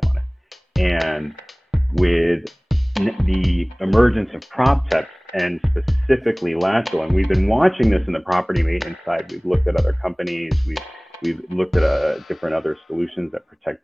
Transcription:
0.03 kick, closed hi-hat
0.52 closed hi-hat
0.76 kick, closed hi-hat
1.00 finger snap, closed hi-hat
1.49 closed hi-hat
1.74 kick
1.98 kick, closed hi-hat
2.47 closed hi-hat
2.71 kick, open hi-hat
2.95 finger snap, closed hi-hat
3.20 kick
3.44 kick, closed hi-hat
3.93 kick, closed hi-hat
4.42 closed hi-hat
4.66 kick, closed hi-hat
4.91 finger snap, closed hi-hat
5.39 closed hi-hat
5.64 kick
5.88 kick, closed hi-hat
6.37 closed hi-hat
6.61 closed hi-hat
6.86 finger snap, closed hi-hat
7.10 kick
7.34 kick, closed hi-hat
7.83 kick, closed hi-hat
8.32 closed hi-hat
8.56 kick, closed hi-hat
8.81 finger snap, closed hi-hat
9.29 closed hi-hat
9.54 kick
9.78 kick, closed hi-hat
10.27 closed hi-hat
10.51 kick, open hi-hat
10.76 finger snap, closed hi-hat
11.25 closed hi-hat
11.73 kick, crash

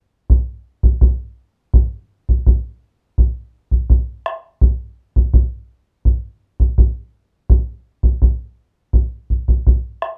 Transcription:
0.30 bombo low
0.83 bombo low
1.01 bombo low
1.74 bombo low
2.29 bombo low
2.46 bombo low
3.18 bombo low
3.71 bombo low
3.90 bombo low
4.26 bombo rim
4.61 bombo low
5.16 bombo low
5.34 bombo low
6.05 bombo low
6.60 bombo low
6.78 bombo low
7.50 bombo low
8.03 bombo low
8.22 bombo low
8.93 bombo low
9.30 bombo low
9.48 bombo low
9.67 bombo low
10.02 bombo rim

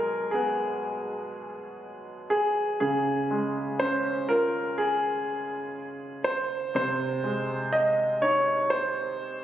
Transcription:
Already playing: B2 F#3 G#3 A#4
0.31 B3 G#4
2.30 G#4
2.80 C#3 G#4
3.31 G#3
3.80 C#4 C5
4.29 F4 A#4
4.78 G#4
6.24 C5
6.75 C3 C5
7.24 G#3
7.73 D#5
8.21 D#4 C#5
8.70 C5

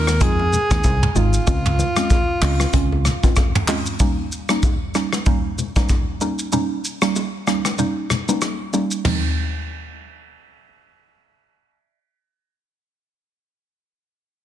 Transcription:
Already playing: D#2 G#3 C4 D#4 F4 A#4
0.07 cross-stick, low bongo, shaker
0.21 F2 G#3 C4 D#4 F4 G#4, kick, hi-hat pedal, low conga, shaker
0.39 high bongo
0.53 low conga, shaker
0.71 D#2 G#3 C4 D#4 F4, kick, cross-stick, low bongo, shaker
0.84 C2, kick, high bongo, shaker
1.03 mid tom
1.10 G#4
1.15 G#1 G#3 C4 D#4 F4, high bongo, shaker
1.34 shaker
1.47 C#2 G#3 C4 C#4 F4, kick, low conga, shaker
1.66 mid tom
1.79 low bongo, shaker
1.96 G#3 C4 C#4 F4, cross-stick, shaker
2.10 kick, high bongo, shaker
2.42 C#2 G#3 C4 C#4 F4, cross-stick, clap, open hi-hat, shaker
2.60 cross-stick, low bongo, shaker
2.73 C#2 G#3 C4 C#4 F4, kick, hi-hat pedal, low conga, shaker
2.92 high bongo
3.05 cross-stick, low conga, shaker
3.23 G#3 C4 C#4 F4, kick, low bongo, shaker
3.36 kick, cross-stick, high bongo, shaker
3.55 mid tom
3.68 G#3 C4 C#4 F4, clap, open hi-hat, high bongo, shaker
3.86 shaker
4.00 G3 A#3 C#4 D#4, kick, low conga, shaker
4.32 shaker
4.49 G3 A#3 C#4 D#4, cross-stick, shaker
4.63 kick, high bongo, shaker
4.95 G3 A#3 C#4 D#4, cross-stick, shaker
5.13 cross-stick, low bongo, shaker
5.26 G3 A#3 C#4 D#4, kick, low conga, shaker
5.58 low conga, shaker
5.76 G3 A#3 C#4 D#4, kick, cross-stick, low bongo, shaker
5.89 kick, high bongo, shaker
6.21 G3 A#3 C#4 D#4, high bongo, shaker
6.39 shaker
6.52 G3 A#3 C#4 D#4, low conga, shaker
6.85 shaker
7.02 G3 A#3 C#4 D#4, cross-stick, shaker
7.16 high bongo, shaker
7.47 G3 A#3 C#4 D#4, cross-stick, shaker
7.65 cross-stick, low bongo, shaker
7.78 G3 A#3 C#4 D#4, low conga, shaker
8.10 cross-stick, low conga, shaker
8.29 G3 A#3 C#4 D#4, low bongo, shaker
8.42 cross-stick, high bongo, shaker
8.73 G3 A#3 C#4 D#4, high bongo, shaker
8.91 shaker
9.05 F3 G#3 C4 D#4, snare, floor tom, crash, low conga

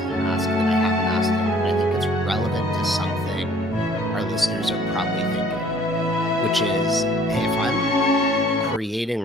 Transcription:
Already playing: C#3 C#4 D#4 F#4 C#5 F#5
0.10 F#2 F#3 A3 C#4 A4 F#5 A5
0.57 F#3 F#4
1.01 F#3 A3 C#4 F#4 C#5
1.24 F#5
1.46 G#3 B3 G#4 C#5 E5 G#5
1.71 F#4
1.92 C#3 F#3 A3 F#4 C#5 F#5
2.17 A3
2.37 D#3 D#4 F#4 B4 D#5
2.61 A4
2.83 A3 B3 C#5
3.05 F#5
3.26 C#3 A3 C#4 A4 C#5
3.50 F#4
3.71 A1 A2 E3 A3 C#4 E4 C#5 E5
3.93 D#3 A3 D#4 B4 D#5
4.16 E3 E4 C#5 E5
4.39 A4
4.62 E3 F#3 B3 C#4 E4 F#4 B4 D#5 F#5
5.07 B4 D#5
5.29 E4
5.51 E3 B3 E4 B4 E5
5.74 A3
5.96 B3 E4
6.18 A4
6.40 A3 B3 F#4 B4
6.87 F#4 B4
7.10 E4
7.32 A1 A2 A3 C#4 E4 C#5 A5 C#6
7.57 A3
7.78 C#4 E4
8.01 A4
8.22 A3 E4 B4
8.67 B3 G#4 B4 G#5 B5

